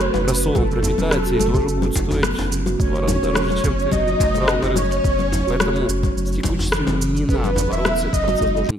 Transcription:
0.00 steel tongue drum A3, soft synth lead B4, shaker
0.14 sub bass F#1, djembe tone, low conga, shaker
0.27 steel tongue drum C#4, shaker
0.43 shaker
0.54 sub bass F#1, steel tongue drum F#3, soft synth lead A4, kick, low conga, shaker
0.71 shaker
0.83 steel tongue drum B3, djembe bass, shaker
0.98 sub bass E1, steel tongue drum C#4, low conga, shaker
1.11 steel tongue drum F#3, cross-stick, shaker
1.26 steel tongue drum F#4, shaker
1.39 sub bass F#1, steel tongue drum A3, low conga, shaker
1.54 kick, djembe tone, shaker
1.68 sub bass F#1, steel tongue drum C#4, shaker
1.82 low conga, shaker
1.95 sub bass F#1, steel tongue drum F#3, kick, djembe slap, djembe tone, shaker
2.11 djembe bass, shaker
2.23 steel tongue drum B3, cross-stick, low conga, shaker
2.38 sub bass F#1, steel tongue drum C#4, djembe slap, djembe tone, shaker
2.51 steel tongue drum F#3, shaker
2.66 steel tongue drum F#4, low conga, shaker
2.79 sub bass F#1, steel tongue drum A3, soft synth lead C#5, kick, shaker
2.95 shaker
3.07 steel tongue drum C#4, low conga, djembe bass, shaker
3.23 sub bass E1, djembe slap, shaker
3.35 steel tongue drum F#3, cross-stick, shaker
3.50 low conga, shaker
3.64 sub bass F#1, steel tongue drum B3, kick, shaker
3.79 steel tongue drum C#4, shaker
3.92 sub bass F#1, steel tongue drum F#3, soft synth lead D#5, kick, low conga, shaker
4.07 steel tongue drum F#4, shaker
4.20 sub bass F#1, steel tongue drum A3, kick, djembe slap, shaker
4.34 low conga, shaker
4.48 steel tongue drum C#4, cross-stick, shaker
4.62 sub bass F#1, djembe tone, shaker
4.76 steel tongue drum F#3, soft synth lead C#5, low conga, shaker
4.92 shaker
5.04 sub bass F#1, steel tongue drum B3, kick, shaker
5.19 steel tongue drum C#4, low conga, shaker
5.32 steel tongue drum F#3, djembe bass, shaker
5.47 sub bass E1, steel tongue drum F#4, shaker
5.60 steel tongue drum A3, cross-stick, low conga, shaker
5.76 shaker
5.88 sub bass F#1, steel tongue drum C#4, shaker
6.03 kick, djembe tone, low conga, shaker
6.16 sub bass F#1, steel tongue drum F#3, shaker
6.32 shaker
6.43 sub bass F#1, steel tongue drum F#3, kick, djembe slap, djembe tone, low conga, shaker
6.59 djembe bass, shaker
6.72 steel tongue drum E3, cross-stick, shaker
6.87 sub bass F#1, steel tongue drum E3, djembe slap, djembe tone, low conga, shaker
7.01 steel tongue drum F#3, shaker
7.17 shaker
7.29 sub bass F#1, steel tongue drum C#4, soft synth lead B4, kick, shaker
7.35 soft synth lead A4
7.44 soft synth lead B4, low conga, shaker
7.56 steel tongue drum F#3, djembe bass, shaker
7.71 sub bass E1, soft synth lead E5, djembe slap, shaker
7.85 steel tongue drum B3, cross-stick, low conga, shaker
7.99 steel tongue drum C#4, shaker
8.12 sub bass F#1, steel tongue drum F#3, soft synth lead D#5, kick, shaker
8.27 steel tongue drum F#4, low conga, shaker
8.40 sub bass F#1, steel tongue drum G#3, kick, shaker
8.57 shaker

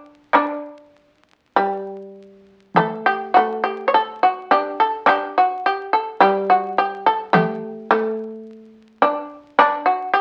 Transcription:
Already playing: shamisen D4
0.33 shamisen D4, taiko rim
1.18 shamisen D#4
1.41 shamisen D4
1.56 shamisen G3
1.66 shamisen D#4
1.89 shamisen D4
2.76 shamisen A3 A4, taiko high
3.06 shamisen G4
3.34 shamisen A3 F#4
3.64 shamisen G4
3.88 shamisen C#5
3.94 shamisen A4
4.23 shamisen F#4
4.51 shamisen D4 G4
4.80 shamisen A4
5.06 shamisen D4 G4, taiko rim
5.38 shamisen F#4
5.66 shamisen G4
5.93 shamisen A4
6.20 shamisen G3 G4
6.50 shamisen F#4
6.78 shamisen G4
7.06 shamisen A4
7.33 shamisen A3 G4, taiko high
7.91 shamisen A3
9.02 shamisen D4
9.59 shamisen D4, taiko rim
9.86 shamisen F#4
10.14 shamisen G4

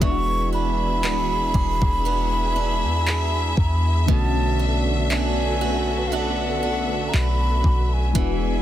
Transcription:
Already playing: steel-string acoustic guitar A3 D4 F#4, string section B3
0.00 808-style bass E1, synth keys E3 G#3 B3 D4, steel-string acoustic guitar E3, string section E4 G#4 E5, flute C#6, kick
0.05 synth keys E4
0.11 synth keys F#4
0.53 steel-string acoustic guitar D4, flute B5
1.03 808-style bass D1, steel-string acoustic guitar B3 D4 G#4, clap
1.31 808-style bass E1
1.54 808-style bass E1, steel-string acoustic guitar G#4, kick
1.82 808-style bass E1, kick
2.05 steel-string acoustic guitar B3 D4 G#4
2.56 steel-string acoustic guitar D4
2.84 808-style bass E2
3.07 steel-string acoustic guitar G#4, clap
3.57 808-style bass E2, flute B5, kick
4.06 808-style bass B1, steel-string acoustic guitar B2, synth keys D3 A3 B3 C#4, string section B3 F#4 A4, flute A5, kick
4.11 synth keys F#4
4.59 steel-string acoustic guitar D4
5.10 steel-string acoustic guitar A3 D4 F#4, flute G#5, clap
5.61 steel-string acoustic guitar F#4
6.07 flute F5
6.12 steel-string acoustic guitar A3 D4 F#4, flute F#5
6.63 steel-string acoustic guitar D4
7.09 flute A#5
7.14 808-style bass B1, steel-string acoustic guitar F#4, flute B5, clap
7.64 808-style bass B1, kick
7.93 flute G#5
8.13 808-style bass E1, synth keys E3 G#3 B3 D4, steel-string acoustic guitar E3, string section D4 G#4 B4 E5, kick, closed hi-hat
8.19 synth keys F#4

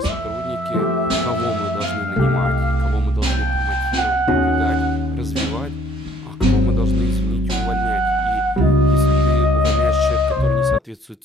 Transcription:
0.03 upright bass F2, muted trumpet D5, brush sweep, snare
0.09 muted trumpet E5
0.74 hollow-body jazz guitar F3 A3
0.79 hollow-body jazz guitar G4
1.10 upright bass F#2, brush sweep, snare, hi-hat pedal
1.80 muted trumpet F5, snare
2.15 upright bass C2, hollow-body jazz guitar A3, brush sweep
2.19 hollow-body jazz guitar G4
3.22 brush sweep, snare, hi-hat pedal
3.26 muted trumpet G5
3.93 snare
3.98 muted trumpet F#5
4.28 upright bass D#2, hollow-body jazz guitar D#3 C#4 F#4 G#4, brush sweep
5.36 brush sweep, snare, hi-hat pedal
6.05 muted upright bass stroke
6.41 upright bass G#1, hollow-body jazz guitar F#3 C4, brush sweep, snare
7.49 muted trumpet F#5, brush sweep, snare, hi-hat pedal
8.56 upright bass C#2, hollow-body jazz guitar G3, brush sweep
8.61 hollow-body jazz guitar F4, muted trumpet D#5
9.64 brush sweep, snare, hi-hat pedal
10.31 muted trumpet C5
10.37 upright bass C2
10.42 muted trumpet C#5
10.70 upright bass G#1, brush sweep

